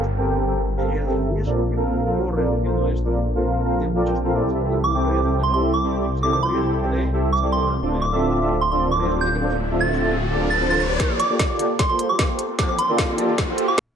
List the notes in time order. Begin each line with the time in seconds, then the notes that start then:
Already playing: G1, downlifter
0.17 C4 G4 A4 A#4 G5
0.47 C4 G4 A4 A#4 G5
0.77 C4 G4 A4 A#4 F5
1.06 C4 G4 A4 A#4 E5
1.46 A#1 C4 F4 A4 A#4 D5
1.76 C4 F4 A4 A#4 F5
2.06 C4 F4 A4 A#4 F5
2.36 C4 F4 A4 A#4 D5
2.65 C4 F4 A4 A#4 C5
3.05 C4 F4 A4 A#4 D5
3.35 C4 F4 A4 A#4 F5
3.65 C4 F4 A4 A#4 F5
3.95 C4 F4 A4 A#4 D5
4.04 C4 F4 A4 A#4 G5
4.24 C4 F4 A4 A#4 F5
4.34 C4 E4 G4 A4 D5
4.44 C2
4.54 C4 E4 G4 A4 E5
4.64 C4 E4 G4 A4 E5
4.84 D6
4.94 C4 E4 G4 A4 G5
5.23 C4 E4 G4 A4 G5
5.43 C6
5.54 C4 E4 G4 A4 E5 C6
5.74 D6
5.83 C4 E4 G4 A4 D5
6.23 C4 E4 G4 A4 E5 D6
6.33 D6
6.43 C6
6.53 C4 E4 G4 A4 G5
6.82 C4 E4 G4 A4 G5
7.13 C4 E4 G4 A4 E5
7.33 D6
7.42 C4 E4 G4 A4 D5
7.52 C6
7.82 D1 C4 D4 F4 A4 D5, riser
8.02 D6
8.12 C4 D4 F4 A4 E5
8.41 C4 D4 F4 A4 E5
8.61 C6
8.72 C4 D4 F4 A4 D5 C6
8.91 D6
9.01 C4 D4 F4 A4 C5
9.21 G6
9.41 C4 D4 F4 A4 D5
9.71 C4 D4 F4 A4 E5
9.81 A6
10.00 C4 D4 F4 A4 E5
10.30 C4 D4 F4 A4 D5
10.50 A6
10.60 C4 D4 F4 A4 C5
10.70 A6
10.80 A6
11.00 A#3 F4 G4 A4 C5, kick, snare, closed hi-hat, riser
11.20 D6, closed hi-hat
11.30 A#3 F4 G4 A4 D5
11.39 kick, snare, closed hi-hat
11.59 A#3 F4 G4 A4 D5, closed hi-hat
11.79 C6, kick, snare, closed hi-hat
11.89 A#3 F4 G4 A4 C5 C6
11.99 closed hi-hat
12.09 D6
12.19 A#3 F4 G4 A4 C5, kick, snare, closed hi-hat
12.39 closed hi-hat
12.59 A#3 F4 G4 A4 C5 D6, kick, snare, closed hi-hat
12.69 D6
12.78 C6, closed hi-hat
12.89 A#3 F4 G4 A4 D5
12.98 kick, snare, closed hi-hat
13.18 A#3 F4 G4 A4 D5, closed hi-hat
13.38 kick, snare, closed hi-hat
13.48 A#3 F4 G4 A4 C5
13.58 closed hi-hat
13.68 D6